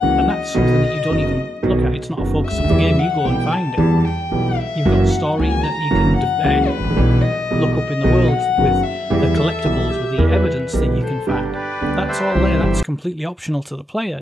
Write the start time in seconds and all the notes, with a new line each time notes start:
Already playing: F#5
0.02 C#2 C#3 E3 A#3 C#4 F#4
0.30 D#5
0.55 B1 B2 D#3 F#3 B3 F#4
1.09 F#1 F#2 D#3 F#3 B3 F#4
1.63 B1 B2 D#3 F#3 B3 F#4
2.17 F#1 F#2 D#3 F#3 B3 F#4
2.46 E5
2.51 C#2
2.58 D2
2.64 D#2
2.70 E2 E3 G3 B3 G4
2.98 F#5
3.24 B1 B2 E3 G3 B3 G4 G5
3.52 A5
3.77 E2 E3 G3 B3 G4
4.05 G5
4.31 B1 B2 E3 G3 B3 G4
4.58 E5
4.85 F#1 F#2 E3 F#3 A#3 C#4 F#4
5.10 F#5
5.37 C#2 C#3 E3 A#3 C#4 F#4 G#5
5.63 A#5
5.91 F#1 F#2 E3 F#3 A#3 C#4 F#4
6.16 F#5
6.44 C#2 C#3 E3 A#3 C#4 F#4
6.68 B4
6.77 G#1
6.84 A1
6.91 A#1
6.97 B1 B2 E3 G3 B3 G4
7.21 D#5
7.51 B1 B2 E3 G3 B3 G4
7.75 D#5
8.04 B1 B2 D#3 F#3 B3 F#4
8.29 F#5
8.57 F#1 F#2 D#3 F#3 B3 F#4
8.83 E5
9.10 E2 E3 G3 B3 G4
9.37 A4
9.64 B1 B2 E3 G3 B3 G4
9.90 G4
10.18 E2 E3 G3 B3 G4 B4
10.73 B1 B2 E3 G3 B3 G4 B4
11.02 A4 C5
11.27 G1 G2 D3 G3 B3 D4 G4 B4
11.53 G4 B4 D5
11.81 D2 D3 G3 B3 G4
12.08 G4 C5 E5
12.35 C2 C3 E3 G3 C4 G4
12.60 G1 G2 E3 G3 C4 G4